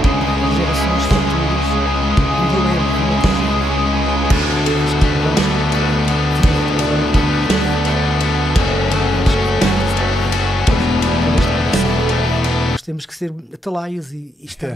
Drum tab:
CC |------|------|x-----|------|
RD |------|------|-xxxxx|xxxxxx|
SD |---o--|---o--|---o--|---o--|
BD |o--o--|o--o--|o-o---|o-o---|

CC |------|------|
RD |xxxxxx|xxxxxx|
SD |---o--|---o--|
BD |o-o---|o-o---|